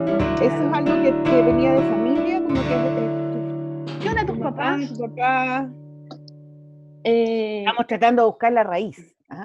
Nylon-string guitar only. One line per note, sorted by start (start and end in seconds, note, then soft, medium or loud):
0.07 0.19 G3 soft
0.07 0.20 C#4 soft
0.07 0.19 E4 soft
0.19 0.86 D3 medium
0.19 0.87 F#3 medium
0.19 0.86 A3 medium
0.19 0.86 D4 medium
0.19 0.86 E4 medium
0.86 1.24 D3 medium
0.86 1.24 F#3 medium
0.86 1.24 A3 medium
0.86 1.25 D4 medium
0.86 1.25 E4 medium
1.25 1.81 D3 medium
1.25 1.76 F#3 medium
1.25 1.77 A3 medium
1.25 1.78 D4 medium
1.25 1.78 E4 medium
1.77 2.16 F#3 medium
1.77 2.16 A3 medium
1.77 2.15 D4 medium
1.77 2.14 E4 medium
2.15 2.55 A3 soft
2.15 2.55 D4 soft
2.15 2.55 E4 medium
2.49 7.12 D3 medium
2.55 7.18 F#3 medium
2.61 7.23 A3 medium
2.66 7.28 D4 medium
2.70 7.32 E4 medium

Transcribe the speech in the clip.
¿Eso es algo que, que, venía de familia? Como que es, tu, ¿Qué onda tus papás? Tu papá. Eh, Estamos tratando de buscar la raíz.